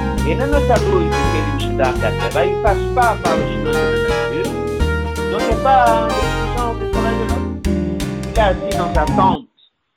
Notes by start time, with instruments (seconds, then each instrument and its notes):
Already playing: upright bass C2, upright piano G3 G#3 A#3 C4 D#4, trumpet section A#4 C5 G5 G#5, saxophone section A#4
0.17 upright bass C2, hollow-body jazz guitar G#3 C4 G4 A#4, saxophone section A#4, closed hi-hat
0.40 open hi-hat
0.52 upright bass C#2, hollow-body jazz guitar C#3 G#3 B3 F4, saxophone section B4, kick, open hi-hat
0.76 saxophone section G#4, snare, ride
0.89 hollow-body jazz guitar C#3 G#3 B3 F4
1.11 trumpet section F4 B4 C#5 G#5, open hi-hat
1.23 upright bass G#1, hollow-body jazz guitar C#3 G#3 B3 F4, upright piano F3 B3 C#4 D#4 G#4, kick, open hi-hat
1.59 hollow-body jazz guitar C#3 G#3 B3 F4, saxophone section F4, closed hi-hat
1.83 snare
1.95 upright bass F#1, hollow-body jazz guitar F#3 A#3 F4 G#4, saxophone section A#4, kick, open hi-hat
2.18 trumpet section F#4 A#4 F5 G#5, saxophone section A#4
2.31 upright bass F1, hollow-body jazz guitar F#3 A#3 F4 G#4, saxophone section G#4, closed hi-hat
2.66 upright bass A#1, hollow-body jazz guitar F#3 A#3 F4 G#4, saxophone section F#4, kick, open hi-hat
3.02 hollow-body jazz guitar F#3 A#3 F4 G#4, saxophone section A#4, closed hi-hat
3.25 upright piano G#3 C4 D#4 F4 G4, trumpet section F4 G#4 D#5 G5, saxophone section C5, muted upright bass stroke, snare, ride
3.38 upright bass F1, hollow-body jazz guitar F3 G#3 D#4 G4
3.64 saxophone section A#4
3.73 hollow-body jazz guitar F3 G#3 D#4 G4, trumpet section F4 G#4 D#5 G5, closed hi-hat
3.96 open hi-hat
4.08 upright bass E1, hollow-body jazz guitar E3 A#3 D4 G#4, trumpet section E4 A#4 D5 G#5, kick, open hi-hat
4.44 hollow-body jazz guitar E3 A#3 D4 G#4, upright piano A#3 B3 D4 E4 G#4, saxophone section G#4, closed hi-hat
4.67 open hi-hat
4.79 upright bass D#2, hollow-body jazz guitar D#3 G3 D4 F4, saxophone section A#4, kick, open hi-hat
5.04 saxophone section A#4
5.15 hollow-body jazz guitar D#3 G3 D4 F4, saxophone section A#4, closed hi-hat
5.38 upright piano A#3 D4 D#4 F4 G4, trumpet section D#4 G4 D5 F5, saxophone section C5, muted upright bass stroke, open hi-hat
5.50 upright bass A#1, hollow-body jazz guitar D#3 G3 D4 F4, saxophone section D5, kick, open hi-hat
5.86 hollow-body jazz guitar D#3 G3 D4 F4, upright piano A#3 D4 D#4 F4 A#4, closed hi-hat
6.09 trumpet section D#4 G#4 C5 G5, saxophone section C5, open hi-hat
6.21 upright bass F1, hollow-body jazz guitar F3 C4 D#4 G#4, saxophone section A#4, kick, open hi-hat
6.46 saxophone section G#4
6.57 upright bass A1, hollow-body jazz guitar F3 C4 D#4 G#4, saxophone section G4, closed hi-hat
6.80 saxophone section G4
6.93 upright bass A#1, hollow-body jazz guitar A#2 G#3 C4 D4, upright piano G#3 C4 D4 F4 A#4, trumpet section D4 A#4 C5 A#5, kick, open hi-hat
7.29 upright bass E2, hollow-body jazz guitar A#2 G#3 C4 D4, closed hi-hat
7.64 upright bass D#2, hollow-body jazz guitar D#3 G3 D4 F4, upright piano F3 G3 D4, trombone section F3 D4 D#4 G4, kick, ride
8.00 upright bass C2, hollow-body jazz guitar D#3 G3 D4 F4, kick, hi-hat pedal, ride
8.23 ride
8.35 upright bass A#1, hollow-body jazz guitar D#3 G3 D4 F4, kick, ride
8.60 upright piano D5, muted upright bass stroke
8.71 upright bass G1, hollow-body jazz guitar D#3 G3 D4 F4, upright piano F5, kick, hi-hat pedal, ride
8.95 upright piano A#5, muted upright bass stroke, kick, ride
9.07 upright bass A#1, hollow-body jazz guitar A#2 G#3 C#4 F4, upright piano C#3 G#3 C4 G#5, trombone section A#3 C#4 G#4, kick, ride
9.20 upright bass G#1
9.31 upright bass F1, upright piano G5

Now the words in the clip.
Et il passe pas par le chemin de la nature. Donc il n'y a pas l'exigence du travail de l'homme. Il est assis dans sa tente